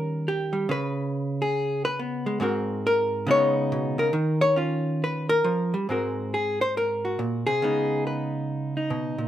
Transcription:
hollow-body jazz guitar
Already playing: D#3 G3 C#4 A#4
0.28 G4
0.53 G3
0.69 C#3 B4
1.42 G#4
1.85 B4
2.00 B3
2.26 G#3
2.40 G#2 G#3 C4 F#4 A#4
2.87 A#4
3.27 C#3 G#3 B3 D#4
3.31 C#5
3.72 B2
3.98 C#3 A#4
4.13 D#3
4.41 C#5
4.56 C#4 F4
5.04 B4
5.29 A#4
5.44 F3
5.74 G3
5.89 G#2 G#3 C4 F#4 A#4
6.34 G#4
6.61 C5
6.77 A#4
7.05 F#4
7.19 A#2
7.47 C3 G#4
7.62 C#3 G#3 B3 D#4
8.07 B4
8.77 D#4
8.90 B2
9.18 A#2

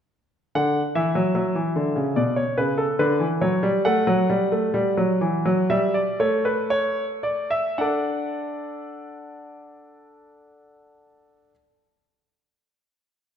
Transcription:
grand piano
0.55 D3 F#5
0.95 E3 E5
1.15 F#3
1.35 F#3
1.55 E3
1.76 D3
1.96 C#3
2.16 B2 D5
2.36 C#5
2.58 C#3 B4
2.78 A4
2.99 D3 B4
3.20 E3
3.41 F#3 C#5
3.63 G3
3.85 A3 F#5
4.07 F#3
4.30 G3
4.52 A3
4.74 G3
4.97 F#3
5.21 E3
5.46 F#3
5.70 G3 E5
5.94 D5
6.20 A3 C#5
6.45 B4
6.70 C#5
7.23 D5
7.51 E5
7.78 D4 A4 D5 F#5

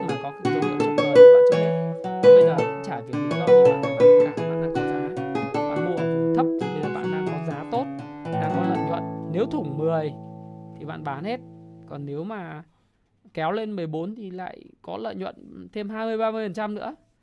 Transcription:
nylon-string guitar
Already playing: C#3
0.09 G#4
0.45 D3 F#4
0.62 G#4
0.80 A4
0.98 C#5
1.15 B4
1.52 E3 C#5
2.04 F#3
2.23 G#3 B4
2.41 E3
2.58 C#3 A4
3.13 D3
3.31 E3 C#5
3.47 F#3 B4
3.65 C#3 A4
3.83 C#5
4.00 D3 B4
4.20 A4
4.37 E3 G#4
4.75 D3 F#4
5.17 C#3
5.35 G#4
5.54 D3 A4
5.76 F#4
5.97 E3 E4
6.60 F#3 G#4
6.83 G#3 F#4
7.04 F#3
7.26 E3 G#4
7.51 D3
7.75 C#3
7.99 D3
8.25 E3
8.32 A2
8.44 E3
8.50 F#3
8.54 C#4
8.64 E4
8.75 A4

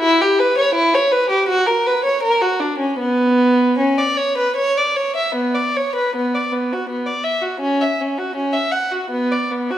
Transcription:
violin
0.00 E4
0.21 G4
0.39 B4
0.58 C#5
0.75 E4
0.94 C#5
1.12 B4
1.30 G4
1.49 F#4
1.67 A#4
1.86 B4
2.05 C#5
2.23 A#4
2.41 F#4
2.60 D4
2.78 C#4
2.99 B3
3.78 C#4
3.98 D5
4.17 C#5
4.38 B4
4.56 C#5
4.77 D5
4.96 C#5
5.16 E5
5.35 B3
5.55 D5
5.77 C#5
5.95 B4
6.16 B3
6.35 D5
6.52 B3
6.73 F#4
6.89 B3
7.06 D5
7.24 E5
7.42 F#4
7.60 C#4
7.81 E5
8.01 C#4
8.18 F#4
8.35 C#4
8.53 E5
8.71 F#5
8.91 F#4
9.10 B3
9.32 D5
9.51 B3
9.71 F#4

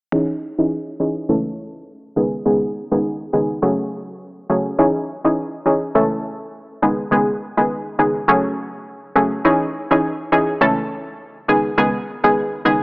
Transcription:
synth pluck
0.12 E3 C#4 D#4 G#4
0.58 E3 C#4 D#4 G#4
1.00 E3 C#4 D#4 G#4
1.29 C#2 E3 A3 C#4 A4
2.16 C#2 D#3 G#3 B3 G#4
2.46 C#2 D#3 G#3 B3 G#4
2.92 C#2 D#3 G#3 B3 G#4
3.33 C#2 D#3 G#3 B3 G#4
3.62 C#3 F#3 A3 C#4 G#4
4.50 C#3 F#3 A3 C#4 G#4
4.79 E3 C#4 D#4 G#4
5.25 E3 C#4 D#4 G#4
5.66 E3 C#4 D#4 G#4
5.95 C#2 E3 A3 C#4 A4
6.82 C#2 D#3 G#3 B3 G#4
7.11 C#2 D#3 G#3 B3 G#4
7.57 C#2 D#3 G#3 B3 G#4
7.99 C#2 D#3 G#3 B3 G#4
8.28 C#3 F#3 A3 C#4 G#4
9.16 C#3 F#3 A3 C#4 G#4
9.45 E3 C#4 D#4 G#4
9.91 E3 C#4 D#4 G#4
10.32 E3 C#4 D#4 G#4
10.61 C#2 E3 A3 C#4 A4
11.48 C#2 D#3 G#3 B3 G#4
11.78 C#2 D#3 G#3 B3 G#4
12.24 C#2 D#3 G#3 B3 G#4
12.65 C#2 D#3 G#3 B3 G#4

